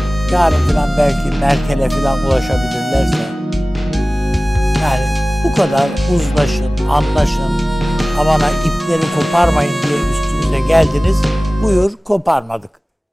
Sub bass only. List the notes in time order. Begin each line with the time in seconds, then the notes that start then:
Already playing: G#1
0.51 D#2
0.70 D#1
2.94 A#1
3.53 F#1
3.94 G#1
5.97 G#1
7.18 D#1
9.43 A#1
10.03 F#1
10.43 G#1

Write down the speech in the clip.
yarın filan belki Merkel'e filan ulaşabilirlerse yani bu kadar uzlaşın, anlaşın, amana ipleri koparmayın diye üstümüze geldiniz. Buyur koparmadık.